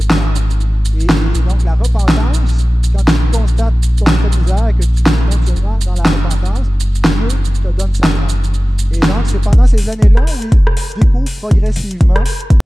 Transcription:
Already playing: sub bass G#1
0.01 shaker
0.10 snare, shaker
0.36 shaker
0.51 shaker
0.60 shaker
0.85 shaker
1.00 shaker
1.09 snare, shaker
1.35 sub bass A#1, shaker
1.50 shaker
1.60 shaker
1.84 shaker
1.99 shaker
2.08 snare, shaker
2.34 shaker
2.49 shaker
2.59 shaker
2.83 shaker
2.98 shaker
3.08 snare, shaker
3.33 shaker
3.48 shaker
3.58 shaker
3.83 shaker
3.98 shaker
4.07 snare, shaker
4.32 shaker
4.47 shaker
4.57 shaker
4.82 shaker
4.97 shaker
5.06 snare, shaker
5.31 shaker
5.46 shaker
5.56 sub bass F#1, shaker
5.81 shaker
5.96 shaker
6.05 snare, shaker
6.31 shaker
6.46 shaker
6.55 shaker
6.80 shaker
6.95 shaker
7.04 snare, shaker
7.30 shaker
7.45 shaker
7.55 shaker
7.79 shaker
7.94 shaker
8.04 snare, shaker
8.29 shaker
8.44 shaker
8.54 shaker
8.79 shaker
8.93 shaker
9.03 snare, shaker
9.28 shaker
9.43 shaker
9.53 kick, closed hi-hat
9.68 closed hi-hat
9.78 open hi-hat
9.92 closed hi-hat
10.02 kick, closed hi-hat
10.17 cross-stick, closed hi-hat
10.27 open hi-hat
10.42 closed hi-hat
10.52 kick, closed hi-hat
10.67 cross-stick
10.77 open hi-hat
10.92 closed hi-hat
11.02 kick, closed hi-hat
11.26 open hi-hat
11.51 kick, closed hi-hat
11.66 closed hi-hat
11.76 open hi-hat
11.91 closed hi-hat
12.01 kick, closed hi-hat
12.16 cross-stick, closed hi-hat
12.26 open hi-hat
12.40 closed hi-hat
12.50 kick, closed hi-hat

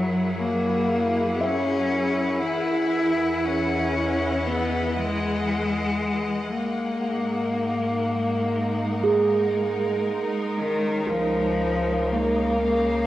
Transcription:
Already playing: synth drone F#2, cello F#3, string section F#3 E4 G#4 A#4 F#5
0.39 cello A#3
1.41 cello C#4, handpan E5
2.43 synth drone E2, string section E3, cello E4
3.45 cello C#4
3.63 string section D#5
4.47 cello B3
4.96 cello G#3
6.50 synth drone G#2, string section G#3, cello A#3
6.67 string section D#4
6.93 string section A#4
9.04 handpan G#4
10.56 synth drone C#2, string section C#3, cello D#3
11.07 cello F3, handpan A#4
12.05 string section F5
12.12 cello A#3
12.62 cello A#3

